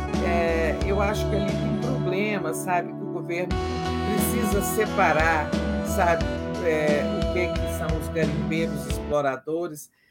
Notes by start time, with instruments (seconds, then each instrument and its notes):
Already playing: tine electric piano D3 A3 D4 E4 F#4, analog synth pad A3 D4 E4 F#4
0.08 tenor saxophone G#4
0.14 analog synth bass D2, tenor saxophone F#4, snare, clap, closed hi-hat
0.48 analog synth bass C#2, tenor saxophone E4, open hi-hat
0.80 analog synth bass D2, tine electric piano D3 D4 E4 F#4 A4, kick, closed hi-hat
1.15 analog synth bass D2, closed hi-hat
1.49 analog synth bass D2, snare, clap, closed hi-hat, tambourine
1.82 analog synth bass D2, clap, closed hi-hat
3.50 analog synth bass E2, overdriven electric guitar E3 B3 E4, tine electric piano E3 B3 E4 F#4 B4, tenor saxophone F#4, analog synth pad B4 E5 F#5 E6, kick, crash
3.84 analog synth bass E2, overdriven electric guitar B3 E4, tenor saxophone F#4, closed hi-hat
4.18 analog synth bass E2, snare, clap, closed hi-hat, tambourine
4.52 analog synth bass E2, kick, clap, closed hi-hat
4.86 analog synth bass E2, overdriven electric guitar B3, tenor saxophone C#4, closed hi-hat
4.90 overdriven electric guitar E4
5.19 analog synth bass E2, kick, closed hi-hat
5.37 tenor saxophone D4
5.53 analog synth bass D2, snare, clap, closed hi-hat, tambourine
5.87 analog synth bass D#2, tenor saxophone E4, open hi-hat
6.20 analog synth bass E2, overdriven electric guitar E3 B3 E4, tine electric piano E3 B3 E4 F#4 B4, tenor saxophone D4, analog synth pad F#6, kick, closed hi-hat
6.38 closed hi-hat
6.53 analog synth bass E2, overdriven electric guitar B3 E4, tenor saxophone E4, closed hi-hat
6.88 analog synth bass E2, snare, clap, closed hi-hat, tambourine
7.22 analog synth bass E2, kick, closed hi-hat
7.53 analog synth bass E2, overdriven electric guitar E3 B3, kick, closed hi-hat
7.60 overdriven electric guitar E4
7.89 analog synth bass E2, kick, closed hi-hat
8.23 analog synth bass D2, snare, clap, closed hi-hat, tambourine
8.57 analog synth bass C#2, open hi-hat
8.89 analog synth bass D2, overdriven electric guitar D3 A3 D4, tine electric piano D3 A3 D4 E4 A4, analog synth pad D5 E6, kick, closed hi-hat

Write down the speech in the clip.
É, eu acho que ali tem problema, sabe, que o governo precisa separar, sabe, é, o que, que são os garimpeiros exploradores